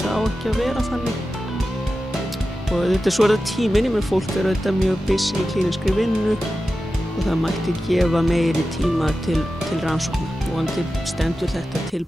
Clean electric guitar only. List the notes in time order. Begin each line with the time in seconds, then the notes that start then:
0.03 B4
0.55 D5
1.15 C5
1.35 A4
1.48 B4
1.63 C5
2.15 E5
2.68 E5
3.20 B4
5.11 B4
5.39 C5
5.93 C5
6.45 E5
6.73 A4
8.05 B4
8.84 D5
9.09 B4
9.35 D5
9.61 E5
10.13 A5
10.41 G5
10.67 E5
10.96 E5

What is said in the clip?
það á ekki að vera þannig og þetta er svo að tímin, ég menn fólk eru þetta mjög busy í klíniskri vinnu og það mætti gefa meiri tíma til, til rannsókna. Og hann stendur þetta til